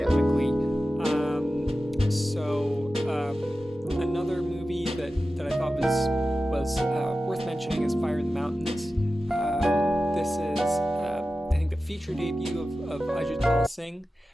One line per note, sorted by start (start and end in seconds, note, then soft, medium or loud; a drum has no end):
0.00 0.11 F4 soft
0.00 0.11 G#4 medium
0.00 0.11 A#4 medium
0.00 0.11 C#5 medium
0.00 0.11 D#5 medium
0.07 1.62 E2 medium
0.07 3.90 D3 soft
0.07 3.90 G#3 soft
0.07 3.90 B3 soft
0.07 3.91 E4 soft
0.07 1.06 B4 medium
0.07 brush sweep soft
0.07 snare soft
0.12 1.07 D4 soft
0.12 1.97 G#4 soft
1.04 2.58 A#4 soft
1.04 brush sweep soft
1.04 snare soft
1.04 hi-hat pedal soft
1.08 2.93 D4 soft
1.67 1.97 B2 medium
1.67 snare soft
1.99 3.86 G#2 medium
1.99 brush sweep soft
1.99 snare soft
2.48 3.15 G#4 soft
2.95 3.70 A#4 soft
2.95 brush sweep soft
2.95 snare soft
2.95 hi-hat pedal soft
3.43 4.10 B4 soft
3.85 5.78 D#3 soft
3.85 5.80 F#4 soft
3.90 5.13 D#2 medium
3.90 5.82 C#4 soft
3.90 brush sweep soft
3.90 snare soft
3.96 5.84 F4 medium
4.85 brush sweep soft
4.85 snare soft
4.85 hi-hat pedal soft
5.16 5.46 F2 soft
5.48 5.78 C#2 medium
5.48 5.80 D#5 medium
5.48 snare soft
5.80 6.72 C2 medium
5.80 7.71 C3 soft
5.80 7.71 G3 soft
5.80 7.71 A#3 soft
5.80 7.71 E4 soft
5.80 6.79 A#4 medium
5.80 7.68 E5 medium
5.80 6.73 G5 medium
5.80 brush sweep soft
5.80 snare soft
6.76 7.67 C3 medium
6.76 7.68 F#5 medium
6.76 brush sweep soft
6.76 snare soft
6.76 hi-hat pedal soft
6.80 7.69 A#4 soft
7.39 snare soft
7.67 8.93 F2 medium
7.67 9.59 D#3 soft
7.67 9.59 G#3 soft
7.67 brush sweep soft
7.67 snare soft
7.74 9.62 B3 soft
7.74 9.64 F4 medium
8.66 brush sweep soft
8.66 snare soft
8.66 hi-hat pedal soft
8.97 9.27 G#2 medium
9.29 9.58 D#2 medium
9.29 9.60 F5 medium
9.59 11.46 E2 medium
9.59 11.50 E3 soft
9.59 11.50 G#3 soft
9.59 11.51 D4 soft
9.59 10.60 G#5 medium
9.59 brush sweep soft
9.59 snare soft
9.64 11.52 F#4 soft
9.64 10.59 B4 medium
9.64 10.59 D5 medium
10.55 11.48 F#5 medium
10.55 brush sweep soft
10.55 snare soft
10.55 hi-hat pedal soft
10.60 11.49 B4 soft
10.60 11.49 D5 soft
11.50 13.36 D#2 medium
11.50 brush sweep soft
12.08 13.67 D#3 soft
12.08 13.67 A#3 soft
12.15 13.67 C#4 soft
12.19 13.67 F#4 soft
12.45 brush sweep soft
12.45 snare soft
12.45 hi-hat pedal soft
13.00 13.09 B4 medium
13.09 13.39 C#5 medium
13.39 13.67 A#1 medium
13.39 brush sweep soft
13.39 snare soft
13.44 13.67 A#4 medium
13.44 13.67 C#5 medium
13.44 13.67 F5 medium